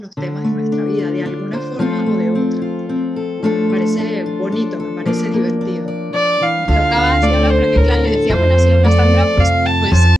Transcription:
0.17 1.79 D3 medium
0.44 1.79 A3 soft
0.72 1.25 D4 soft
0.99 1.81 F4 soft
1.26 1.77 D4 soft
1.53 1.77 C5 soft
1.79 3.42 F3 medium
1.79 2.06 A3 soft
1.79 2.34 C4 soft
1.79 2.61 F4 soft
1.79 3.15 A4 medium
2.06 3.39 A3 soft
2.35 2.88 C4 soft
2.62 3.44 F4 soft
2.89 3.43 C4 soft
3.16 3.43 A4 soft
3.43 5.05 F3 medium
3.43 3.69 A3 soft
3.43 3.98 D4 soft
3.43 4.25 F4 soft
3.43 4.79 A4 medium
3.70 5.02 A3 soft
3.99 4.52 D4 soft
4.26 6.44 F4 soft
4.52 5.07 D4 soft
4.80 5.06 A4 soft
5.06 6.13 F3 medium
5.06 5.32 A#3 soft
5.06 5.60 D4 medium
5.06 5.87 D5 medium
5.34 6.65 A#3 soft
5.61 6.65 D4 soft
5.88 6.65 D5 soft
6.14 6.40 F3 soft
6.14 6.44 D5 medium
6.41 6.68 E3 soft
6.41 6.69 F5 medium
6.68 7.59 D2 medium
6.68 8.29 D3 medium
6.68 7.49 F4 medium
6.68 7.25 F5 medium
6.96 8.27 D4 soft
7.22 8.84 A3 soft
7.22 8.84 A4 medium
7.22 7.52 D5 medium
7.49 8.30 F4 soft
7.49 7.79 C5 medium
7.75 8.21 D2 medium
7.75 8.30 A2 soft
7.75 8.06 A#4 medium
8.05 8.32 A4 medium
8.30 9.21 F2 medium
8.30 9.91 F3 medium
8.30 9.11 F4 medium
8.30 8.84 C5 medium
8.58 9.92 C4 soft
8.84 9.89 A3 medium
8.84 10.16 A4 medium
8.84 9.42 D5 medium
9.12 9.92 F4 soft
9.37 9.83 F2 medium
9.37 9.88 C3 soft
9.37 9.67 F5 medium
9.66 9.92 A5 medium
9.92 10.16 F2 medium
9.92 10.16 F3 medium
9.92 10.16 F4 medium
9.92 10.16 A5 medium

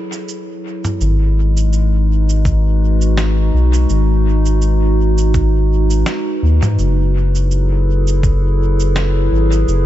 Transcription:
0.00 1.01 F#3 medium
0.00 1.01 E4 medium
0.00 3.33 G#4 medium
0.00 1.01 A4 medium
0.00 1.01 B4 medium
0.12 cabasa medium
0.28 cabasa soft
0.85 mid tom medium
0.85 cabasa medium
1.01 3.51 G#1 loud
1.01 6.79 G#3 medium
1.01 cabasa soft
1.30 6.79 D#4 medium
1.57 cabasa medium
1.73 cabasa soft
1.93 9.86 B4 medium
2.00 9.12 F#4 medium
2.29 cabasa medium
2.45 kick loud
2.45 cabasa soft
3.01 cabasa medium
3.17 snare medium
3.17 cabasa soft
3.54 3.86 B1 loud
3.74 cabasa medium
3.89 6.04 G#1 loud
3.89 cabasa soft
4.46 cabasa medium
4.62 cabasa soft
5.18 cabasa medium
5.34 kick loud
5.34 cabasa soft
5.90 cabasa medium
6.06 snare medium
6.06 cabasa soft
6.43 6.61 D#2 medium
6.63 6.77 G#2 medium
6.63 mid tom medium
6.63 cabasa medium
6.79 9.29 F#1 loud
6.79 9.86 F#3 medium
6.79 cabasa soft
7.12 9.86 A4 medium
7.17 9.86 E4 medium
7.17 9.86 G#4 medium
7.35 cabasa medium
7.51 cabasa soft
8.07 cabasa medium
8.23 kick loud
8.23 cabasa soft
8.80 cabasa medium
8.96 snare medium
8.96 cabasa soft
9.32 9.64 G#1 loud
9.52 cabasa medium
9.68 9.86 F#1 loud
9.68 cabasa soft

